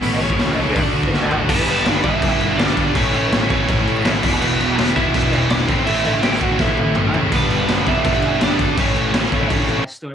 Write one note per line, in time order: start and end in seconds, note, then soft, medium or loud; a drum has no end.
0.00 0.20 A1 loud
0.00 0.56 A2 medium
0.00 0.19 A2 medium
0.00 0.57 E3 medium
0.00 0.19 E3 loud
0.00 0.56 A3 loud
0.00 0.20 A3 loud
0.00 0.20 B3 medium
0.00 0.20 C#4 loud
0.00 0.21 E4 loud
0.00 0.20 B4 medium
0.00 open hi-hat medium
0.18 0.39 A1 medium
0.18 0.38 A2 medium
0.18 0.38 E3 medium
0.18 0.39 A3 medium
0.18 0.75 C#4 loud
0.18 0.39 C#4 loud
0.18 0.40 E4 medium
0.18 0.72 C#5 medium
0.30 kick medium
0.39 0.57 D2 medium
0.39 0.57 A2 medium
0.39 0.58 E3 loud
0.39 0.58 A3 loud
0.39 0.58 C#4 loud
0.39 0.58 E4 loud
0.39 snare loud
0.39 open hi-hat medium
0.58 0.75 C#2 medium
0.58 0.75 A2 medium
0.58 0.75 E3 medium
0.58 0.75 A3 medium
0.58 0.76 C#4 medium
0.58 0.76 E4 medium
0.76 0.94 D2 medium
0.76 0.93 D3 medium
0.76 0.93 A3 loud
0.76 0.93 D4 medium
0.76 0.94 F#4 loud
0.76 kick loud
0.76 open hi-hat medium
0.94 1.12 D2 medium
0.94 1.11 D3 loud
0.94 1.11 A3 loud
0.94 1.12 D4 loud
0.94 1.12 F#4 loud
1.03 kick medium
1.12 1.30 D2 medium
1.12 1.30 D3 medium
1.12 1.30 A3 medium
1.12 1.30 D4 medium
1.12 1.31 F#4 medium
1.12 snare medium
1.30 1.48 A1 medium
1.30 1.48 D3 medium
1.30 1.48 A3 medium
1.30 1.48 D4 medium
1.30 1.49 F#4 medium
1.30 floor tom loud
1.48 1.64 G1 loud
1.48 1.85 G2 medium
1.48 1.85 D3 loud
1.48 1.86 G3 loud
1.48 1.86 B3 loud
1.48 2.01 B3 medium
1.48 1.86 D4 loud
1.48 2.01 B4 medium
1.48 kick loud
1.48 crash loud
1.67 1.83 G1 loud
1.67 crash medium
1.85 2.01 G1 loud
1.85 2.03 G2 medium
1.85 2.03 D3 medium
1.85 2.03 G3 medium
1.85 2.03 B3 medium
1.85 2.04 D4 medium
1.85 snare loud
1.85 crash loud
2.04 2.20 G1 loud
2.04 2.22 G2 medium
2.04 2.22 D3 medium
2.04 2.23 G3 loud
2.04 2.23 B3 medium
2.04 2.23 D4 loud
2.04 2.55 E4 medium
2.04 2.61 E5 loud
2.04 kick loud
2.04 crash medium
2.22 2.53 G1 loud
2.22 2.58 G2 medium
2.22 2.58 D3 loud
2.22 2.58 G3 loud
2.22 2.58 B3 loud
2.22 2.58 D4 loud
2.22 kick loud
2.22 crash loud
2.40 crash medium
2.58 2.74 G1 loud
2.58 2.76 G2 medium
2.58 2.76 D3 medium
2.58 2.76 G3 medium
2.58 2.77 B3 medium
2.58 2.92 D4 medium
2.58 2.77 D4 loud
2.58 2.92 D5 medium
2.58 snare loud
2.58 crash medium
2.77 2.93 G1 medium
2.77 2.94 G2 medium
2.77 2.94 D3 medium
2.77 2.94 G3 medium
2.77 2.95 B3 medium
2.77 2.95 D4 medium
2.77 kick loud
2.77 crash medium
2.95 3.11 A1 loud
2.95 3.31 A2 loud
2.95 3.32 E3 loud
2.95 3.31 A3 loud
2.95 3.46 C#4 medium
2.95 3.32 C#4 loud
2.95 3.33 E4 loud
2.95 3.49 C#5 medium
2.95 kick loud
2.95 crash loud
3.13 3.29 A1 loud
3.13 crash medium
3.32 3.48 A1 loud
3.32 3.49 A2 medium
3.32 3.50 E3 medium
3.32 3.50 A3 loud
3.32 3.50 C#4 medium
3.32 3.51 E4 loud
3.32 snare loud
3.32 crash medium
3.50 3.66 A1 loud
3.50 3.67 A2 medium
3.50 3.68 E3 medium
3.50 3.68 A3 medium
3.50 4.20 C#4 medium
3.50 3.69 C#4 loud
3.50 3.70 E4 loud
3.50 4.19 C#5 loud
3.50 kick medium
3.50 crash medium
3.68 3.84 A1 loud
3.68 4.03 A2 medium
3.68 4.05 E3 loud
3.68 4.04 A3 loud
3.68 4.04 C#4 loud
3.68 4.05 E4 loud
3.68 kick loud
3.68 crash medium
3.87 4.02 A1 loud
3.87 crash medium
4.05 4.20 A1 medium
4.05 4.22 A2 medium
4.05 4.23 E3 medium
4.05 4.22 A3 loud
4.05 4.22 C#4 medium
4.05 4.24 E4 loud
4.05 snare loud
4.05 crash medium
4.23 4.39 E1 loud
4.23 4.41 E2 loud
4.23 4.41 B2 loud
4.23 4.41 E3 loud
4.23 4.41 G3 loud
4.23 4.41 B3 loud
4.23 4.42 E4 loud
4.23 kick loud
4.23 crash loud
4.41 4.57 E1 loud
4.41 4.77 E2 loud
4.41 4.78 B2 loud
4.41 4.78 E3 loud
4.41 4.77 G3 loud
4.41 4.92 B3 medium
4.41 4.77 B3 loud
4.41 4.78 E4 loud
4.41 4.92 B4 medium
4.41 crash loud
4.59 4.75 E1 loud
4.59 crash medium
4.78 4.94 E1 loud
4.78 4.95 E2 medium
4.78 4.96 B2 loud
4.78 4.96 E3 medium
4.78 4.96 G3 medium
4.78 4.96 B3 medium
4.78 4.97 E4 loud
4.78 snare loud
4.78 crash medium
4.96 5.12 E1 loud
4.96 5.13 E2 medium
4.96 5.14 B2 medium
4.96 5.13 E3 medium
4.96 5.13 G3 loud
4.96 5.14 B3 loud
4.96 5.47 E4 medium
4.96 5.14 E4 loud
4.96 5.47 E5 loud
4.96 kick medium
4.96 crash medium
5.14 5.45 E1 loud
5.14 5.50 E2 medium
5.14 5.50 B2 medium
5.14 5.50 E3 loud
5.14 5.50 G3 loud
5.14 5.51 B3 loud
5.14 5.51 E4 loud
5.14 kick loud
5.14 crash medium
5.33 crash medium
5.50 5.66 E1 medium
5.50 5.68 E2 medium
5.50 5.68 B2 loud
5.50 5.68 E3 medium
5.50 5.68 G3 medium
5.50 5.68 B3 loud
5.50 5.68 D4 medium
5.50 5.68 E4 loud
5.50 5.67 D5 loud
5.50 snare loud
5.50 crash loud
5.67 5.84 A1 medium
5.67 5.85 A2 medium
5.67 5.86 E3 medium
5.67 5.86 A3 loud
5.67 5.85 C4 medium
5.67 5.86 C4 loud
5.67 5.86 E4 loud
5.67 5.87 C5 medium
5.67 kick loud
5.67 crash medium
5.86 6.03 A1 loud
5.86 6.22 A2 loud
5.86 6.22 E3 loud
5.86 6.23 A3 loud
5.86 6.23 C4 loud
5.86 6.04 E4 medium
5.86 6.23 E4 loud
5.86 6.04 E5 loud
5.86 crash loud
6.05 6.20 A1 loud
6.05 6.23 E4 medium
6.05 6.23 E5 loud
6.05 crash medium
6.23 6.38 A1 medium
6.23 6.41 A2 medium
6.23 6.41 E3 medium
6.23 6.41 A3 medium
6.23 6.42 C4 medium
6.23 6.42 E4 medium
6.23 6.41 G4 medium
6.23 6.42 G5 loud
6.23 snare loud
6.23 crash medium
6.41 6.57 A1 loud
6.41 6.59 A2 medium
6.41 6.59 E3 medium
6.41 6.59 A3 medium
6.41 6.60 C4 loud
6.41 6.60 E4 loud
6.41 6.59 F#4 medium
6.41 6.60 F#5 loud
6.41 kick medium
6.41 crash medium
6.59 6.75 A1 medium
6.59 6.94 A2 loud
6.59 6.95 E3 loud
6.59 6.95 A3 loud
6.59 6.96 C4 loud
6.59 6.94 E4 medium
6.59 6.95 E4 loud
6.59 6.97 E5 medium
6.59 kick loud
6.59 snare medium
6.76 6.92 A1 medium
6.76 high tom medium
6.95 7.11 A1 loud
6.95 7.13 A2 medium
6.95 7.13 E3 medium
6.95 7.13 A3 medium
6.95 7.14 C4 medium
6.95 7.14 E4 loud
6.95 mid tom loud
7.14 7.30 A1 medium
7.14 7.31 A2 medium
7.14 7.31 E3 medium
7.14 7.32 A3 medium
7.14 7.32 C4 medium
7.14 7.32 E4 medium
7.14 floor tom loud
7.32 7.48 G1 loud
7.32 7.67 G2 medium
7.32 7.67 D3 medium
7.32 7.68 G3 loud
7.32 7.68 B3 loud
7.32 7.84 B3 medium
7.32 7.69 D4 loud
7.32 7.90 B4 medium
7.32 kick loud
7.32 splash medium
7.32 crash medium
7.50 7.66 G1 loud
7.50 crash medium
7.68 7.84 G1 loud
7.68 7.86 G2 medium
7.68 7.86 D3 medium
7.68 7.87 G3 medium
7.68 7.87 B3 medium
7.68 7.87 D4 loud
7.68 snare loud
7.68 crash medium
7.87 8.02 G1 loud
7.87 8.04 G2 medium
7.87 8.04 D3 loud
7.87 8.05 G3 medium
7.87 8.05 B3 loud
7.87 8.05 D4 loud
7.87 8.38 E4 medium
7.87 8.39 E5 loud
7.87 kick medium
7.87 crash medium
8.05 8.36 G1 loud
8.05 8.39 G2 loud
8.05 8.39 D3 loud
8.05 8.40 G3 loud
8.05 8.40 B3 loud
8.05 8.40 D4 loud
8.05 kick loud
8.05 crash medium
8.22 crash medium
8.40 8.57 G1 loud
8.40 8.58 G2 medium
8.40 8.58 D3 medium
8.40 8.59 G3 loud
8.40 8.59 B3 medium
8.40 8.59 D4 loud
8.40 8.76 D4 medium
8.40 8.76 D5 medium
8.40 snare loud
8.40 crash loud
8.59 8.75 G#1 medium
8.59 8.77 G2 medium
8.59 8.77 D3 medium
8.59 8.77 G3 loud
8.59 8.77 B3 medium
8.59 8.77 D4 medium
8.59 kick loud
8.59 crash medium
8.77 8.93 A1 loud
8.77 9.14 A2 loud
8.77 9.15 E3 loud
8.77 9.14 A3 loud
8.77 9.14 C#4 loud
8.77 9.29 C#4 medium
8.77 9.16 E4 loud
8.77 9.33 C#5 loud
8.77 kick loud
8.77 crash loud
8.95 9.11 A1 loud
8.95 crash medium
9.13 9.29 A1 loud
9.13 9.31 A2 medium
9.13 9.32 E3 medium
9.13 9.32 A3 loud
9.13 9.32 C#4 loud
9.13 9.32 E4 loud
9.13 snare loud
9.13 crash medium
9.32 9.48 A1 loud
9.32 9.49 A2 medium
9.32 9.50 E3 loud
9.32 9.50 A3 loud
9.32 9.51 C#4 medium
9.32 9.85 C#4 medium
9.32 9.51 E4 loud
9.32 9.85 C#5 medium
9.32 kick medium
9.32 crash medium
9.50 9.66 A1 loud
9.50 9.85 A2 loud
9.50 9.85 E3 loud
9.50 9.85 A3 loud
9.50 9.85 C#4 loud
9.50 9.85 E4 loud
9.50 kick loud
9.50 crash medium
9.68 9.84 A1 medium
9.68 crash medium